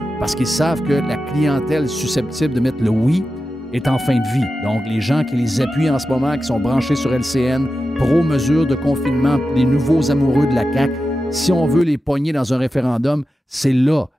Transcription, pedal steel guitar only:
0.00 0.89 G#4 medium
0.87 3.20 F#4 medium
3.85 4.42 F#5 medium
4.42 5.60 F5 medium
5.61 6.82 F5 medium
6.78 7.95 C#5 medium
7.96 9.11 C#5 medium
9.05 9.13 B4 soft
9.13 10.36 A#4 medium
10.35 11.81 G#4 medium

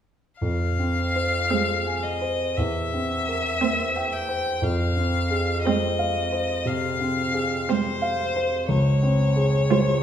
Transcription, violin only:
0.41 2.05 F5 medium
2.03 2.58 D#5 medium
2.57 4.14 E5 medium
4.12 4.65 G5 medium
4.63 5.63 F5 medium
5.64 6.69 D#5 medium
6.67 7.71 F5 medium
7.70 8.69 C5 medium
8.70 10.02 C#5 medium

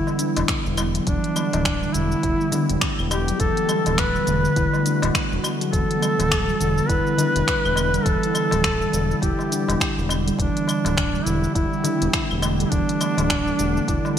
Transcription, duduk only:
0.00 0.49 E4 medium
1.06 1.95 D4 loud
1.93 2.81 E4 loud
3.10 3.38 G4 medium
3.40 4.01 A4 loud
3.99 5.15 B4 loud
5.72 6.89 A4 loud
6.88 8.06 B4 loud
8.04 9.20 A4 loud
9.21 10.05 G4 medium
10.38 11.26 D4 loud
11.25 11.54 E4 loud
11.55 12.39 E4 loud
12.64 12.72 E4 medium
12.70 14.18 D4 loud

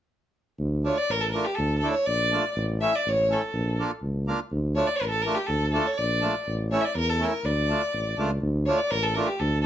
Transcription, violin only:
0.86 0.99 C#5 medium
0.98 1.12 D5 medium
1.11 1.22 A#4 medium
1.21 1.31 A4 medium
1.32 1.46 A#4 medium
1.45 1.56 G4 medium
1.55 1.78 A4 medium
1.78 1.91 A4 medium
1.91 2.08 C#5 medium
2.06 2.56 D5 medium
2.81 2.97 E5 medium
2.95 3.10 D5 medium
3.09 3.34 C#5 loud
3.32 3.80 A4 medium
4.75 4.88 C#5 medium
4.87 4.98 D5 medium
4.96 5.09 A#4 medium
5.09 5.23 A4 medium
5.22 5.36 A#4 medium
5.34 5.48 G4 medium
5.46 5.70 A4 medium
5.71 5.88 A4 medium
5.87 5.99 C#5 medium
5.98 6.47 D5 medium
6.71 6.83 C#5 medium
6.81 6.97 D5 medium
6.81 6.86 E5 medium
6.97 7.10 A#4 loud
7.09 7.25 A4 medium
7.23 7.47 A#4 medium
7.46 8.19 D5 medium
8.66 8.79 C#5 medium
8.77 8.92 D5 medium
8.91 9.05 A#4 medium
9.03 9.16 A4 medium
9.14 9.28 A#4 medium
9.27 9.40 G4 medium
9.39 9.61 A4 medium
9.62 9.65 A4 medium

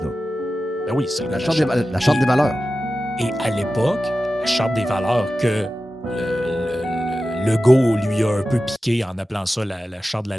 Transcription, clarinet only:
0.00 1.20 A4 medium
1.19 1.85 B4 medium
2.02 2.44 G#5 medium
2.43 3.23 F#5 medium
3.21 3.64 E5 medium
3.62 4.45 D5 medium
4.44 4.86 E5 medium
4.85 5.78 D5 medium
6.04 6.85 B4 medium
6.84 7.24 F#5 medium
7.22 8.06 E5 medium
8.05 8.45 D5 medium
8.46 8.76 C#5 medium

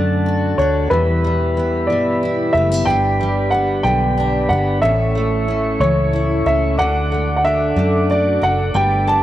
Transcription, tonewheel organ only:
0.00 0.89 D4 medium
0.00 0.89 A4 medium
0.00 0.89 F#5 medium
0.00 0.88 A5 medium
0.91 4.79 G4 medium
0.91 4.79 B4 medium
0.91 2.85 E5 medium
0.91 2.85 B5 medium
2.86 4.81 D5 medium
2.86 4.80 B5 medium
4.82 8.70 A4 medium
4.82 6.76 C#5 medium
4.82 6.76 E5 medium
4.82 6.77 C#6 medium
6.78 8.72 D5 medium
6.78 8.72 F#5 medium
6.78 9.23 D6 medium
8.75 9.23 G4 medium
8.75 9.23 B4 medium
8.75 9.23 A5 medium

